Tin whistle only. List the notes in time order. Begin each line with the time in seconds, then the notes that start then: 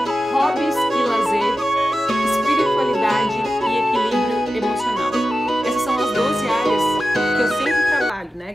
0.07 G#5 B5
0.42 F#5
0.57 G#5
0.75 B5
0.92 C#6
1.08 C#6
1.26 A5
1.41 B5
1.58 C#6 D#6
1.93 E6
2.10 C#6
2.44 C#6
2.61 C#6
2.66 B5
2.95 A5
3.11 B5
3.29 A5
3.46 G#5
3.62 B5
3.67 A5
3.96 B5
4.13 G#5
4.30 G#5
4.62 G#5
4.80 B5
4.97 C#6
5.12 D#6
5.16 C#6
5.31 A5
5.48 B5
5.65 C#6
5.75 C#6
5.88 C#6
5.99 D#6
6.15 D#6 F#6
6.49 C#6
6.66 B5 C#6
7.00 G#6
7.16 F#6
7.51 D#6
7.66 B6
7.71 G#6
8.01 F#6